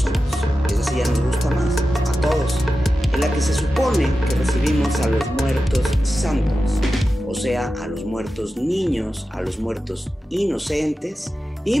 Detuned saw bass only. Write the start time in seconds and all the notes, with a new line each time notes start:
Already playing: B1
0.15 C#2
1.23 B1
1.78 B1
2.86 C#2
3.04 C#2
4.12 B1
4.66 C#2
5.39 C#2
5.75 C#2
5.93 G#1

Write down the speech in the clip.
Santos. Esa sí ya nos gusta más, ¿no? A todos. En la que se supone que recibimos a los muertos santos, o sea, a los muertos niños, a los muertos inocentes, y